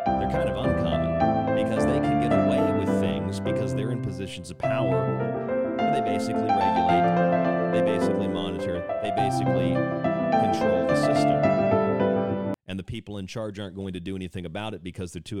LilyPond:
\new Staff \with { instrumentName = "Grand piano" } { \time 2/4 \key c \major \tempo 4 = 105 << { g''8 c''8 d''8 e''8 | g''8 c''8 d''8 f''8 | e''8 a'8 b'4 | c''4. r8 |
e''8 a'8 bes'8 c''8 | f''4~ f''16 g''16 a''16 g''16 | f''16 d''16 c''16 e''16 d''8 c''16 a'16 | b'4 c''16 d''16 e''16 f''16 |
g''8 c''8 d''8 e''8 | g''8 c''8 d''16 e''16 f''8 | e''8 a'8 b'4 | } \\ { <c, g c' e'>4 <e, g b e'>4 | <a, a c' e'>4 <d, a d' f'>4 | <g, g c' g'>4 <g, g d' g'>4 | <c e' g'>4 r4 |
c16 e'16 c'16 g16 bes16 g'16 c'16 e'16 | a16 a'16 c'16 f'16 a16 a'16 c'16 f'16 | f16 a'16 c'16 f'16 f16 a'16 c'16 f'16 | <g d' g'>4 r4 |
c16 e'16 g16 c'16 e16 e'16 g16 b16 | a16 e'16 a16 c'16 d16 f'16 a16 d'16 | g16 g'16 g16 c'16 g16 g'16 g16 d'16 | } >> }